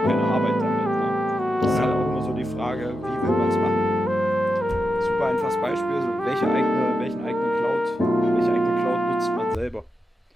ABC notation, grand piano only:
X:1
M:4/4
L:1/8
Q:"Swing" 1/4=75
K:Gm
V:1 name="Grand piano"
[A,,=E,G,=B,CD]4 [D,,A,,_E,CE]4 | [G,,F,G,B,CF]8 | [C,G,B,DE]4 [=B,,^F,A,^D^E]4 |]